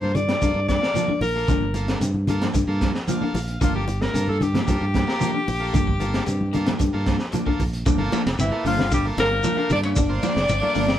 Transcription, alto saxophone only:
0.00 0.16 C5 medium
0.15 0.67 D5 loud
0.68 1.18 D5 loud
1.22 1.98 A#4 medium
3.64 3.74 F4 loud
3.75 4.03 G4 medium
4.02 4.28 A#4 medium
4.29 4.44 A4 medium
4.43 7.33 G4 loud
8.40 8.64 E4 medium
8.67 8.90 F4 medium
8.94 9.05 G4 medium
9.20 9.68 A#4 loud
9.72 9.78 D5 loud
9.85 10.98 D5 loud

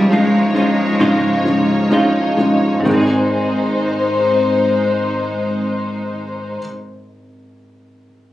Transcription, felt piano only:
0.00 2.82 G#2 medium
0.00 0.11 G#3 medium
0.00 0.11 C#4 medium
0.00 0.11 D#4 medium
0.00 0.12 F4 medium
0.11 0.52 G#3 medium
0.11 0.53 C#4 soft
0.11 0.53 D#4 soft
0.11 0.53 F4 medium
0.54 0.97 G#3 medium
0.54 0.97 C#4 soft
0.54 0.97 D#4 soft
0.54 0.97 F4 medium
1.00 1.42 G#3 medium
1.00 1.43 C#4 medium
1.00 1.43 D#4 medium
1.00 1.43 F4 medium
1.44 1.88 G#3 soft
1.44 1.88 C#4 soft
1.44 1.89 D#4 soft
1.44 1.89 F4 medium
1.89 2.35 G#3 medium
1.89 2.35 C#4 soft
1.89 2.35 D#4 medium
1.89 2.35 F4 medium
2.37 2.81 G#3 medium
2.37 2.83 C#4 medium
2.37 2.83 D#4 soft
2.37 2.84 F4 medium
2.83 6.58 G#1 medium
2.83 6.56 G#3 medium
2.83 6.58 C4 soft
2.83 6.59 D#4 soft
2.87 6.60 G#4 medium

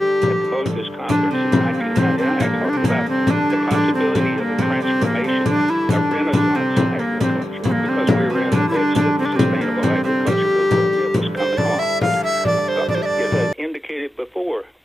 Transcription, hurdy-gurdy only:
0.00 1.10 G2 medium
0.00 1.09 D3 medium
1.09 6.34 G2 medium
1.09 6.35 D3 medium
6.34 11.59 G2 medium
6.34 11.59 D3 medium
11.59 13.53 G2 medium
11.59 13.53 D3 medium

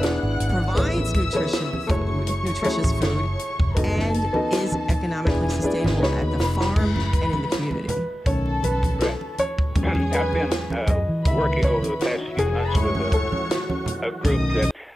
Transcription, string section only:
0.03 0.76 F#5 medium
0.03 0.76 F#6 medium
0.77 1.87 E5 medium
0.77 1.87 E6 medium
1.90 3.73 C#5 medium
1.90 3.73 C#6 medium
3.76 5.23 A4 medium
3.76 5.23 A5 medium
5.27 6.00 G#4 medium
5.27 6.00 G#5 medium
6.02 6.75 B4 medium
6.02 6.75 B5 medium
6.77 7.86 B4 medium
6.77 7.87 B5 medium
8.26 9.36 A4 medium
8.26 9.36 A5 medium
9.75 10.85 G#4 medium
9.75 10.86 G#5 loud
11.24 12.00 B4 medium
11.24 12.00 B5 medium
12.10 12.20 C#4 medium
12.10 12.20 C#5 medium
12.21 12.29 D#4 medium
12.21 12.29 D#5 medium
12.28 12.38 E4 medium
12.28 12.37 E5 medium
12.37 12.47 F#4 medium
12.37 12.47 F#5 medium
12.47 12.57 G#4 medium
12.47 12.57 G#5 medium
12.57 12.66 A4 medium
12.57 12.66 A5 medium
12.66 12.75 B4 medium
12.66 12.75 B5 loud
12.75 13.85 C#5 medium
12.75 13.85 C#6 loud
14.25 14.71 D#5 medium
14.25 14.71 D#6 loud

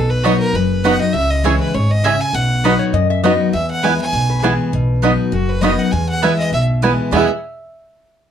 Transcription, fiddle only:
0.00 0.12 A4 medium
0.10 0.26 B4 medium
0.25 0.39 C#5 medium
0.40 0.57 A#4 loud
0.55 0.87 B4 medium
0.85 1.00 F#5 loud
1.01 1.14 D#5 medium
1.13 1.32 E5 loud
1.30 1.46 D#5 loud
1.45 1.59 C#5 medium
1.60 1.76 B4 medium
1.74 1.92 C#5 medium
1.91 2.06 D#5 loud
2.05 2.22 E5 loud
2.20 2.36 G#5 loud
2.35 2.80 F#5 medium
3.53 3.68 E5 medium
3.71 3.85 F#5 medium
3.84 4.00 G#5 medium
4.01 4.41 G#5 loud
5.32 5.51 F#4 medium
5.49 5.63 B4 medium
5.61 5.80 D#5 medium
5.79 5.93 F#5 medium
5.92 6.08 G#5 medium
6.09 6.24 F#5 loud
6.23 6.38 E5 medium
6.39 6.52 D#5 loud
6.53 6.63 E5 medium
7.14 7.28 E5 medium

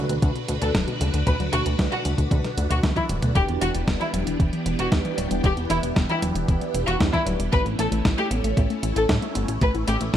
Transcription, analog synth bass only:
0.09 0.19 D2 medium
0.23 0.32 D2 medium
0.49 0.58 D2 medium
0.62 0.71 D2 medium
0.75 0.84 D1 loud
1.01 1.10 D2 medium
1.14 1.23 D2 medium
1.27 1.36 D2 medium
1.40 1.50 D2 medium
1.53 1.63 D2 medium
1.66 1.76 D2 medium
1.79 1.89 D2 medium
2.05 2.15 D2 medium
2.18 2.28 D2 medium
2.31 2.41 D2 loud
2.57 2.67 D2 loud
2.70 2.80 D2 medium
2.83 2.93 D2 loud
3.09 3.19 D1 medium
3.23 3.32 D2 medium
3.35 3.45 E1 loud
3.49 3.58 E1 medium
3.62 3.71 E1 medium
3.75 3.84 E1 medium
3.88 3.97 E1 loud
4.14 4.23 E1 medium
4.27 4.36 E1 medium
4.40 4.49 E1 loud
4.66 4.75 E1 medium
4.79 4.89 E1 medium
4.92 5.02 E2 medium
5.18 5.28 D1 medium
5.31 5.41 E1 medium
5.44 5.54 E1 loud
5.57 5.67 E1 medium
5.70 5.80 E1 medium
5.83 5.93 E1 medium
5.96 6.06 E1 loud
6.22 6.32 E1 medium
6.35 6.45 E1 medium
6.48 6.58 E1 medium
6.74 6.84 E1 loud
6.87 6.97 E1 medium
7.01 7.10 E2 loud
7.26 7.36 D1 medium
7.39 7.49 E1 medium
7.53 7.63 A1 loud
7.65 7.75 A1 medium
7.79 7.88 A1 medium
7.91 8.01 A1 medium
8.05 8.15 A1 medium
8.31 8.41 A1 loud
8.44 8.54 A1 medium
8.57 8.67 A1 medium
8.83 8.93 A1 medium
8.96 9.06 A1 medium
9.09 9.19 A2 medium
9.35 9.45 G1 medium
9.48 9.58 A1 medium
9.61 9.71 A1 loud
9.74 9.84 A1 medium
9.87 9.97 A1 medium
10.01 10.10 A1 medium

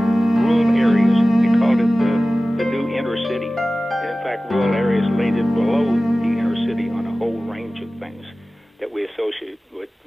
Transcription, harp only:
0.00 3.75 G2 soft
0.36 1.98 D3 soft
0.87 2.04 G3 soft
1.99 4.60 D3 soft
2.59 4.57 C5 soft
3.24 5.09 D5 soft
3.57 5.23 F5 soft
3.90 5.46 G5 soft
4.50 8.40 G2 soft
4.61 8.51 D3 soft
4.72 8.29 G3 soft

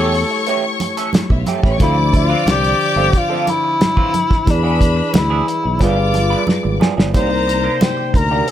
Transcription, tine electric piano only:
0.00 1.75 A3 medium
0.00 1.76 E4 medium
0.00 1.77 G4 medium
0.00 1.78 C#5 medium
1.78 4.42 D3 medium
1.78 4.44 F3 medium
1.78 4.43 D4 medium
1.83 4.45 C5 medium
4.46 5.77 E3 medium
4.46 5.78 E4 medium
4.46 5.79 G#4 medium
4.50 5.80 D5 medium
5.80 7.11 G3 medium
5.80 7.12 F4 medium
5.80 7.13 G#4 medium
5.85 7.14 B4 medium
7.13 8.52 C3 medium
7.13 8.52 A#3 medium
7.13 8.52 D#4 medium
7.18 7.23 C#5 medium
7.24 8.52 D5 medium

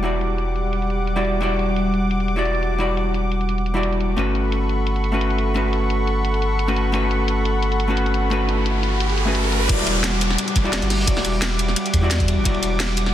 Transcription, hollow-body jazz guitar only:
0.03 1.14 G3 medium
0.03 1.15 E4 medium
0.03 1.15 F#4 medium
0.03 1.15 D5 medium
1.16 1.39 G3 medium
1.16 1.40 E4 medium
1.16 1.40 F#4 medium
1.16 1.40 D5 medium
1.41 2.34 G3 medium
1.41 2.35 E4 medium
1.41 2.35 F#4 medium
1.41 2.36 D5 medium
2.36 2.77 G3 medium
2.36 2.78 E4 medium
2.36 2.78 F#4 medium
2.36 2.79 D5 medium
2.78 3.73 G3 medium
2.78 3.73 E4 medium
2.78 3.74 F#4 medium
2.78 3.74 D5 medium
3.74 4.15 G3 medium
3.74 4.16 E4 medium
3.74 4.16 F#4 medium
3.74 4.16 D5 medium
4.16 5.10 A3 medium
4.16 5.11 C#4 medium
4.16 5.11 F#4 medium
4.16 5.12 B4 medium
5.12 5.53 A3 medium
5.12 5.54 C#4 medium
5.12 5.54 F#4 medium
5.12 5.54 B4 medium
5.54 6.66 A3 medium
5.54 6.66 C#4 medium
5.54 6.67 F#4 medium
5.54 6.67 B4 medium
6.68 6.91 A3 medium
6.68 6.92 C#4 medium
6.68 6.92 F#4 medium
6.68 6.92 B4 medium
6.92 7.86 A3 medium
6.92 7.87 C#4 medium
6.92 7.87 F#4 medium
6.92 7.88 B4 loud
7.88 8.29 A3 medium
7.88 8.29 C#4 medium
7.88 8.30 F#4 medium
7.88 8.30 B4 medium
8.30 9.24 A3 medium
8.30 9.25 C#4 medium
8.30 9.25 F#4 medium
8.30 9.26 B4 medium
9.25 9.67 A3 medium
9.25 9.67 C#4 medium
9.25 9.68 F#4 medium
9.25 9.68 B4 medium
9.68 10.62 G3 loud
9.68 10.62 E4 medium
9.68 10.63 F#4 medium
9.68 10.63 D5 loud
10.64 11.05 G3 medium
10.64 11.05 E4 medium
10.64 11.06 F#4 medium
10.64 11.06 D5 loud
11.06 12.00 G3 medium
11.06 12.01 E4 medium
11.06 12.01 F#4 medium
11.06 12.02 D5 loud
12.01 12.43 G3 medium
12.01 12.43 E4 medium
12.01 12.44 F#4 medium
12.01 12.44 D5 loud
12.44 13.13 G3 loud
12.44 13.13 E4 medium
12.44 13.13 F#4 medium
12.44 13.13 D5 loud

